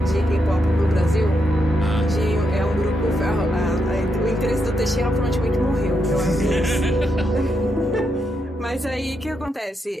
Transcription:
0.00 8.49 G#1 medium
0.00 8.50 D#2 medium
0.00 9.48 G#3 medium
0.00 9.48 C#4 medium
0.00 9.48 F#4 medium
0.00 8.48 B4 medium
0.00 9.48 B4 medium
8.50 9.48 G#1 medium
8.50 9.48 D#2 medium

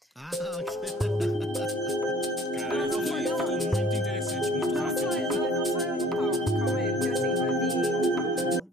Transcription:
0.32 8.60 C4 medium
0.32 8.60 F4 medium
0.32 8.60 G#4 medium
0.32 0.44 C5 medium
0.32 5.74 D#5 medium
0.32 8.60 G5 medium
0.32 cabasa soft
0.53 cabasa soft
0.67 darbuka ka soft
0.67 darbuka tek medium
0.87 cabasa medium
1.01 1.20 G#4 medium
1.01 darbuka dum medium
1.01 cabasa soft
1.20 1.33 F4 medium
1.20 cabasa soft
1.35 1.54 D#4 medium
1.55 1.69 C5 medium
1.55 darbuka ka soft
1.55 cabasa medium
1.69 cabasa soft
1.89 2.02 G#4 medium
1.89 cabasa soft
2.03 2.15 C5 medium
2.03 darbuka ka medium
2.23 cabasa medium
2.38 cabasa soft
2.58 cabasa soft
2.71 2.91 G#4 medium
2.71 darbuka tek medium
2.91 3.04 F4 medium
2.91 cabasa medium
3.06 3.25 D#4 medium
3.06 cabasa medium
3.25 3.39 C5 medium
3.25 cabasa soft
3.39 darbuka ka soft
3.39 darbuka tek medium
3.59 3.73 G#4 medium
3.59 darbuka ka soft
3.59 cabasa medium
3.72 3.85 C5 medium
3.72 darbuka dum medium
3.72 cabasa soft
3.95 cabasa soft
4.27 darbuka ka soft
4.27 cabasa medium
4.42 4.61 G#4 medium
4.42 cabasa soft
4.62 4.75 F4 medium
4.62 darbuka tek medium
4.62 cabasa soft
4.76 4.95 D#4 medium
4.76 darbuka ka medium
4.96 5.10 C5 medium
4.96 cabasa medium
5.11 cabasa medium
5.30 5.44 G#4 medium
5.30 darbuka tek medium
5.30 cabasa soft
5.44 5.56 C5 medium
5.65 cabasa medium
5.79 8.60 F5 medium
5.79 cabasa medium
6.00 cabasa soft
6.12 6.32 G#4 medium
6.12 darbuka ka soft
6.12 darbuka tek medium
6.33 6.45 F4 medium
6.33 cabasa medium
6.47 6.66 D#4 medium
6.47 darbuka dum medium
6.47 cabasa medium
6.67 6.80 C5 medium
6.67 cabasa soft
7.01 7.14 G#4 medium
7.01 darbuka ka soft
7.01 cabasa medium
7.15 7.27 C5 medium
7.15 cabasa medium
7.36 cabasa soft
7.49 darbuka ka medium
7.70 cabasa medium
7.83 8.02 G#4 medium
7.83 cabasa medium
8.03 8.16 F4 medium
8.03 cabasa soft
8.17 8.36 D#4 medium
8.17 darbuka tek medium
8.38 8.51 C5 medium
8.38 cabasa medium
8.52 cabasa soft

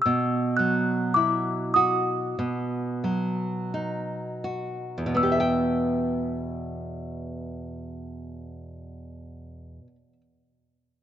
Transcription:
0.02 0.59 E6 medium
0.06 2.34 B2 medium
0.57 2.34 F#3 soft
0.57 1.16 F#6 medium
1.14 2.34 E4 soft
1.14 1.76 D6 medium
1.74 2.36 F#4 soft
1.74 4.39 D#6 medium
2.39 5.05 B2 soft
3.04 5.14 F#3 soft
3.74 5.15 D#4 soft
4.44 5.16 F#4 soft
4.98 9.79 E2 soft
5.06 9.87 B2 soft
5.14 9.95 B3 soft
5.14 9.98 E6 medium
5.23 5.40 G4 soft
5.32 10.13 E5 soft
5.40 10.21 G5 medium

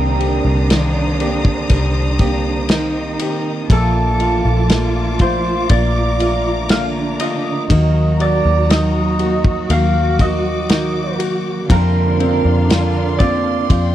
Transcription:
0.00 0.41 C2 medium
0.00 0.70 C3 medium
0.00 3.65 C3 medium
0.00 2.66 D3 medium
0.00 0.69 D#3 medium
0.00 0.71 A#3 medium
0.00 0.71 C4 medium
0.00 2.66 D4 loud
0.00 0.71 G4 medium
0.00 1.15 A#4 medium
0.00 3.67 C5 medium
0.00 3.67 A#5 medium
0.00 3.67 D#6 medium
0.19 1.19 G4 medium
0.19 ride medium
0.45 1.66 C2 medium
0.70 1.20 D#3 medium
0.70 2.66 D#3 medium
0.70 1.20 A#3 medium
0.70 1.20 C4 medium
0.70 1.19 G4 medium
0.70 snare loud
0.70 ride medium
1.20 2.22 A#3 medium
1.20 2.20 C4 soft
1.20 2.19 G4 medium
1.20 ride soft
1.45 kick medium
1.69 3.16 C2 loud
1.69 3.66 G3 medium
1.69 kick medium
1.69 ride medium
2.19 2.70 A#3 medium
2.19 2.70 C4 medium
2.19 2.70 G4 medium
2.19 3.20 G4 medium
2.19 kick loud
2.19 ride medium
2.69 3.68 D#3 medium
2.69 3.70 D#3 medium
2.69 3.70 A#3 medium
2.69 3.70 C4 medium
2.69 3.68 D#4 medium
2.69 3.67 D#4 medium
2.69 3.71 G4 medium
2.69 snare loud
2.69 ride medium
3.19 3.69 G4 medium
3.19 ride medium
3.69 4.41 A#1 loud
3.69 4.70 A#2 medium
3.69 6.65 F3 medium
3.69 4.68 F3 medium
3.69 4.69 A3 medium
3.69 4.69 A#3 medium
3.69 4.70 D4 medium
3.69 6.65 F4 medium
3.69 4.70 F4 medium
3.69 5.21 A4 medium
3.69 5.68 A5 medium
3.69 7.66 D6 medium
3.69 kick loud
3.69 ride medium
4.20 5.19 F4 medium
4.20 ride medium
4.45 5.66 A#1 medium
4.70 5.20 F3 medium
4.70 5.20 A3 medium
4.70 5.69 A#3 medium
4.70 5.20 D4 medium
4.70 5.19 F4 medium
4.70 snare loud
4.70 ride medium
5.19 6.21 A3 soft
5.19 6.20 D4 soft
5.19 6.18 F4 medium
5.19 6.20 F4 medium
5.19 5.70 C5 medium
5.19 kick medium
5.19 ride soft
5.69 7.16 A#1 medium
5.69 6.70 A#3 medium
5.69 6.70 D5 medium
5.69 7.67 A#5 medium
5.69 kick medium
5.69 ride medium
6.19 6.69 A3 soft
6.19 6.70 D4 soft
6.19 6.69 F4 medium
6.19 7.19 F4 medium
6.19 ride medium
6.69 7.68 D3 medium
6.69 7.70 F3 medium
6.69 7.70 A3 medium
6.69 7.67 A#3 medium
6.69 7.68 D4 medium
6.69 7.71 F4 medium
6.69 6.84 F5 loud
6.69 snare loud
6.69 ride medium
7.20 7.69 F4 medium
7.20 8.21 D#5 loud
7.20 ride medium
7.70 8.41 D#2 medium
7.70 11.66 D#3 medium
7.70 8.69 D#3 medium
7.70 11.66 F#3 medium
7.70 8.70 A#3 medium
7.70 8.70 D#4 medium
7.70 11.66 F#4 medium
7.70 8.70 F#4 medium
7.70 9.68 A#5 medium
7.70 kick loud
7.70 ride medium
8.20 9.18 F#4 medium
8.20 8.70 D5 loud
8.20 ride medium
8.45 9.66 D#2 loud
8.69 9.20 D#3 medium
8.69 9.20 A#3 medium
8.69 10.65 D#4 medium
8.69 9.19 D#4 medium
8.69 9.18 F#4 medium
8.69 9.71 D#5 medium
8.69 snare loud
8.69 ride medium
9.19 10.21 A#3 soft
9.19 10.20 D#4 soft
9.19 10.18 F#4 medium
9.19 ride soft
9.44 kick loud
9.69 11.16 D#2 loud
9.69 11.66 A#3 soft
9.69 10.21 F5 medium
9.69 11.67 D6 medium
9.69 ride medium
10.19 10.69 A#3 soft
10.19 10.69 D#4 soft
10.19 11.17 F#4 medium
10.19 10.70 F#4 medium
10.19 11.17 D#5 medium
10.19 kick loud
10.19 ride medium
10.69 11.69 D#3 medium
10.69 11.70 A#3 medium
10.69 11.66 D#4 medium
10.69 11.70 D#4 medium
10.69 11.70 F#4 medium
10.69 snare loud
10.69 ride medium
11.19 11.68 F#4 medium
11.19 ride medium
11.69 12.70 F2 medium
11.69 12.41 F2 loud
11.69 12.70 C3 medium
11.69 13.95 D3 medium
11.69 13.95 F3 medium
11.69 12.68 F3 medium
11.69 12.70 A#3 medium
11.69 12.70 C4 medium
11.69 13.95 D4 loud
11.69 12.70 F4 medium
11.69 13.17 A#4 medium
11.69 13.68 F5 medium
11.69 13.95 C6 medium
11.69 kick loud
11.69 ride medium
12.20 13.19 C4 medium
12.20 ride medium
12.45 13.66 F2 medium
12.70 13.20 F3 medium
12.70 13.20 A#3 medium
12.70 13.19 C4 medium
12.70 13.69 F4 medium
12.70 13.18 F4 medium
12.70 snare loud
12.70 ride medium
13.19 13.95 F3 soft
13.19 13.95 A#3 soft
13.19 13.95 C4 medium
13.19 13.95 F4 medium
13.19 13.95 D5 loud
13.19 kick medium
13.19 ride soft
13.70 13.95 F2 loud
13.70 13.95 F4 medium
13.70 13.95 G5 medium
13.70 kick medium
13.70 ride medium

